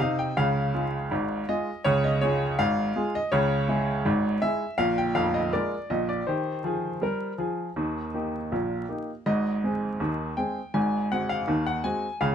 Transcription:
0.00 0.29 C3 medium
0.00 0.30 D#4 medium
0.00 0.18 F5 medium
0.19 0.37 G5 medium
0.37 0.68 C#2 medium
0.37 0.68 C#3 medium
0.37 1.48 F5 medium
0.74 0.94 G#3 soft
0.74 0.95 F4 soft
0.74 0.95 G#4 soft
1.11 1.43 G#1 medium
1.11 1.43 G#2 medium
1.48 1.69 G#3 soft
1.48 1.69 F4 medium
1.48 1.70 G#4 soft
1.48 1.85 D#5 medium
1.84 2.16 C#2 medium
1.84 2.17 C#3 medium
1.84 2.03 C#5 medium
2.04 2.22 D#5 medium
2.21 2.42 G#3 soft
2.21 2.43 F4 medium
2.21 2.43 G#4 medium
2.21 2.58 C#5 medium
2.59 2.90 G#1 medium
2.59 2.90 G#2 medium
2.59 3.14 F5 loud
2.96 3.16 G#3 medium
2.96 3.16 F4 medium
2.96 3.16 G#4 medium
3.15 3.33 D#5 medium
3.32 3.64 C#2 medium
3.32 3.64 C#3 medium
3.32 4.42 C#5 medium
3.68 3.89 G#3 soft
3.68 3.89 E4 soft
3.68 3.89 G#4 medium
4.05 4.37 G#1 medium
4.05 4.37 G#2 medium
4.42 4.62 G#3 soft
4.42 4.63 E4 medium
4.42 4.63 G#4 medium
4.42 4.79 E5 medium
4.78 5.08 A#1 medium
4.78 5.08 A#2 medium
4.78 4.97 F5 loud
4.98 5.16 G5 medium
5.15 5.45 F1 medium
5.15 5.45 F2 medium
5.15 5.34 F5 medium
5.34 5.53 D#5 medium
5.53 5.73 G#3 soft
5.53 5.73 F4 soft
5.53 5.74 A#4 soft
5.53 5.90 D5 medium
5.90 6.20 A#1 medium
5.90 6.20 A#2 medium
5.90 6.09 D#5 medium
6.09 6.27 D5 medium
6.27 6.57 D#3 medium
6.27 6.58 G4 medium
6.27 8.88 C5 medium
6.64 6.94 F3 medium
6.64 6.95 G#4 medium
7.02 7.31 G3 medium
7.02 7.32 A#4 medium
7.38 7.68 F3 medium
7.38 7.69 G#4 medium
7.76 8.08 D#2 medium
7.76 8.08 D#3 medium
8.14 8.34 A#3 soft
8.14 8.35 D#4 soft
8.14 8.35 G4 soft
8.52 8.83 A#1 medium
8.52 8.83 A#2 medium
8.89 9.09 A#3 soft
8.89 9.09 D#4 soft
8.89 9.10 G4 soft
9.26 9.57 G#1 medium
9.26 9.57 G#2 medium
9.26 10.37 D#5 medium
9.64 9.84 G#3 soft
9.64 9.84 C4 soft
9.64 9.85 G#4 soft
10.00 10.31 D#2 medium
10.00 10.31 D#3 medium
10.37 10.57 G#3 soft
10.37 10.58 C4 soft
10.37 10.58 G#4 soft
10.37 10.74 G5 medium
10.74 11.05 G#1 medium
10.74 11.05 G#2 medium
10.74 11.11 G#5 medium
11.12 11.32 G#3 soft
11.12 11.32 C4 soft
11.12 11.32 F#4 soft
11.12 11.29 F#5 medium
11.29 11.66 F5 medium
11.47 11.79 D#2 medium
11.47 11.79 D#3 medium
11.67 11.85 F#5 medium
11.84 12.05 G#3 soft
11.84 12.05 C4 soft
11.84 12.05 F#4 soft
11.84 12.21 G#5 medium
12.21 12.35 C#2 medium
12.21 12.35 C#3 medium
12.21 12.35 F5 medium

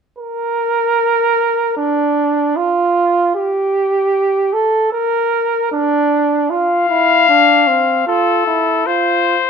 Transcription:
0.18 1.73 A#4 medium
1.77 2.58 D4 medium
2.56 3.35 F4 medium
3.35 4.54 G4 medium
4.53 4.92 A4 medium
4.93 5.70 A#4 medium
5.72 6.52 D4 medium
6.50 6.88 F4 medium
6.50 8.03 F5 loud
6.89 7.28 E4 medium
7.28 7.69 D4 medium
7.67 8.06 C4 medium
8.07 8.46 F4 medium
8.07 8.88 A4 medium
8.46 8.85 E4 medium
8.86 9.36 F4 medium
8.86 9.49 C5 medium

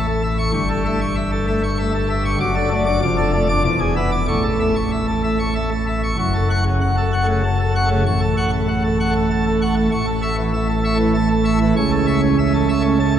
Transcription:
0.00 0.51 A1 medium
0.00 0.51 A2 medium
0.08 0.22 A4 medium
0.23 0.37 E5 medium
0.38 0.51 C#6 medium
0.53 2.36 G1 medium
0.53 2.36 G2 medium
0.53 0.68 C#6 loud
0.70 0.84 A4 medium
0.85 0.99 A3 medium
0.85 0.99 E5 medium
1.01 1.15 C#6 medium
1.16 1.30 E5 medium
1.32 1.46 A4 medium
1.48 1.61 A3 medium
1.48 1.61 E5 medium
1.63 1.77 C#6 medium
1.79 1.92 A3 medium
1.79 1.93 E5 medium
1.95 2.08 A4 medium
2.10 2.23 E5 medium
2.25 2.38 C#6 medium
2.40 3.00 F#1 medium
2.40 3.00 F#2 medium
2.40 2.54 D6 loud
2.55 2.69 D4 medium
2.55 2.69 A4 medium
2.71 2.85 A3 medium
2.71 2.85 D5 medium
2.86 2.99 D4 medium
2.86 2.99 D6 medium
3.02 3.63 F1 medium
3.02 3.63 F2 medium
3.02 3.16 D6 loud
3.17 3.31 D4 medium
3.17 3.31 A4 medium
3.33 3.47 A3 medium
3.33 3.47 D5 medium
3.49 3.62 D4 medium
3.49 3.62 D6 medium
3.64 4.26 E1 medium
3.64 4.26 E2 medium
3.64 3.79 D6 loud
3.80 3.94 G#4 medium
3.96 4.10 B3 medium
3.96 4.10 E5 medium
4.12 4.25 D6 medium
4.28 6.15 A1 medium
4.28 6.15 A2 medium
4.28 4.42 C#6 loud
4.43 4.58 A4 medium
4.60 4.74 A3 medium
4.60 4.74 E5 medium
4.76 4.90 C#6 medium
4.92 5.06 E5 medium
5.07 5.22 A4 medium
5.24 5.38 A3 medium
5.24 5.38 E5 medium
5.39 5.53 C#6 medium
5.55 5.70 A3 medium
5.55 5.69 E5 medium
5.71 5.85 A4 medium
5.87 6.01 E5 medium
6.03 6.16 C#6 medium
6.19 8.02 F#1 medium
6.19 8.02 F#2 medium
6.19 6.33 C#6 medium
6.34 6.48 A4 medium
6.50 6.63 F#5 medium
6.50 6.63 C#6 medium
6.66 6.80 C#3 medium
6.81 6.95 F#5 medium
6.97 7.11 A4 medium
7.12 7.26 F#5 medium
7.12 7.26 C#6 medium
7.23 7.42 A3 medium
7.28 7.42 C#3 medium
7.43 7.57 A5 medium
7.59 7.73 A4 medium
7.75 7.88 F#5 medium
7.75 7.88 C#6 medium
7.85 8.03 A3 medium
7.91 8.04 C#3 medium
8.06 9.88 A1 medium
8.06 9.88 A2 medium
8.06 8.20 C#6 medium
8.21 8.35 A4 medium
8.37 8.50 F#5 medium
8.37 8.50 C#6 medium
8.53 8.67 A3 medium
8.68 8.82 F#5 medium
8.84 8.98 A4 medium
9.00 9.13 F#5 medium
9.00 9.13 C#6 medium
9.10 9.13 A3 medium
9.15 9.29 A3 medium
9.31 9.44 A5 medium
9.46 9.60 A4 medium
9.61 9.74 F#5 medium
9.61 9.74 C#6 medium
9.72 9.74 A3 medium
9.76 9.89 A3 medium
9.92 11.72 A1 medium
9.92 11.72 A2 medium
9.92 10.05 C#6 loud
10.07 10.21 A4 medium
10.22 10.35 E5 medium
10.22 10.35 C#6 medium
10.38 10.52 E3 medium
10.53 10.67 E5 medium
10.69 10.83 A4 medium
10.84 10.97 E5 medium
10.84 10.97 C#6 medium
10.94 11.12 A3 medium
10.99 11.13 E3 medium
11.14 11.28 A5 medium
11.30 11.44 A4 medium
11.45 11.58 E5 medium
11.45 11.58 C#6 medium
11.56 11.73 A3 medium
11.61 11.74 E3 medium
11.76 13.18 C#2 medium
11.76 13.18 C#3 medium
11.76 11.90 C#6 loud
11.92 12.05 A4 medium
12.07 12.20 E5 medium
12.07 12.20 C#6 medium
12.23 12.37 C#4 medium
12.38 12.52 E5 medium
12.54 12.67 A4 medium
12.69 12.82 E5 medium
12.69 12.82 C#6 medium
12.80 12.98 A3 medium
12.84 12.98 C#4 medium
13.00 13.13 A5 medium

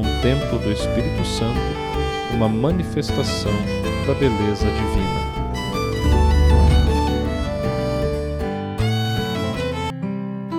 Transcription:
0.00 0.40 C#2 medium
0.00 0.38 D3 medium
0.00 0.39 A3 medium
0.00 0.40 D4 medium
0.00 0.24 F#5 medium
0.04 0.40 F#4 medium
0.22 0.43 E5 medium
0.41 0.78 B1 medium
0.41 0.78 B2 medium
0.41 0.59 D5 medium
0.60 0.81 B4 medium
0.79 1.16 A1 medium
0.79 1.15 A2 medium
0.79 1.01 D5 medium
0.99 1.19 B4 medium
1.17 1.54 G1 medium
1.17 1.90 G2 medium
1.17 1.38 A4 medium
1.37 1.57 G#4 medium
1.55 1.73 B1 medium
1.55 1.91 D3 medium
1.55 1.92 G3 medium
1.55 1.92 B3 medium
1.55 1.76 G4 medium
1.55 1.92 G4 medium
1.75 1.95 A4 medium
1.75 muted upright bass stroke soft
1.93 2.11 C#2 medium
1.93 2.30 D3 medium
1.93 2.31 G4 loud
2.12 muted upright bass stroke soft
2.31 2.68 D2 medium
2.31 2.50 D3 medium
2.31 2.50 G3 medium
2.31 2.50 B3 medium
2.31 2.49 G4 loud
2.50 2.70 B3 soft
2.50 2.69 G4 medium
2.70 3.07 E2 medium
2.70 3.42 A2 medium
3.07 3.45 F#2 loud
3.07 3.26 E3 medium
3.07 3.26 A3 medium
3.07 3.26 C#4 loud
3.07 3.25 E4 medium
3.07 3.26 F#5 medium
3.26 3.46 C#4 soft
3.26 3.45 E4 medium
3.26 3.45 E5 loud
3.45 4.18 E2 medium
3.45 3.83 G2 medium
3.45 3.64 C5 medium
3.64 3.83 B4 loud
3.83 4.21 F#2 medium
3.83 4.02 E3 medium
3.83 4.02 A3 medium
3.83 4.02 C#4 loud
3.83 4.01 E4 medium
3.83 4.05 C5 loud
4.02 4.21 C#4 soft
4.02 4.21 E4 medium
4.02 4.24 B4 medium
4.22 4.59 E2 medium
4.22 4.94 A2 medium
4.22 4.42 A4 loud
4.41 4.59 G4 medium
4.59 4.97 D2 loud
4.59 4.78 E3 medium
4.59 4.78 A3 medium
4.59 4.79 C#4 medium
4.59 4.77 E4 medium
4.59 4.80 G4 medium
4.78 4.98 C#4 soft
4.78 4.97 E4 medium
4.78 4.97 A4 medium
4.98 5.35 C#2 medium
4.98 5.34 B2 medium
4.98 5.35 A4 loud
5.36 5.72 B1 medium
5.36 5.72 C#3 medium
5.55 5.73 B5 medium
5.73 6.10 A1 medium
5.73 6.10 D3 medium
5.73 5.92 D6 medium
5.94 6.13 B5 medium
6.11 6.49 G1 medium
6.11 6.30 D3 medium
6.11 6.30 A3 medium
6.11 6.31 D4 medium
6.11 6.29 F#4 medium
6.11 6.32 A5 medium
6.31 6.50 D4 soft
6.31 6.49 F#4 medium
6.31 6.51 B5 medium
6.49 6.87 F#1 loud
6.49 7.22 A2 medium
6.49 6.68 A5 loud
6.68 6.87 F#5 medium
6.87 7.25 A1 medium
6.87 7.06 D3 medium
6.87 7.06 A3 medium
6.87 7.07 D4 medium
6.87 7.05 F#4 medium
6.87 7.08 A5 loud
7.06 7.26 D4 soft
7.06 7.25 F#4 medium
7.06 7.25 F#5 medium
7.25 7.62 G1 medium
7.25 7.98 G2 medium
7.25 7.47 E5 medium
7.45 8.56 D5 loud
7.63 8.01 B1 loud
7.63 8.00 D3 medium
7.63 8.00 G3 medium
7.63 8.00 B3 medium
7.63 8.01 G4 loud
8.02 8.39 D2 medium
8.02 8.38 D3 medium
8.39 8.77 G2 medium
8.39 8.76 D3 medium
8.39 8.76 G3 medium
8.39 8.76 B3 loud
8.39 8.77 G4 medium
8.78 9.50 A2 medium
8.78 9.15 A2 medium
8.78 9.36 F#5 loud
9.15 9.53 F#2 loud
9.15 9.34 E3 medium
9.15 9.34 A3 medium
9.15 9.35 C#4 medium
9.15 9.34 E4 medium
9.35 9.54 C#4 medium
9.35 9.53 E4 medium
9.35 9.53 E5 loud
9.54 9.90 E2 medium
9.54 9.90 E2 loud
9.54 9.72 B4 medium
9.73 9.90 A4 loud

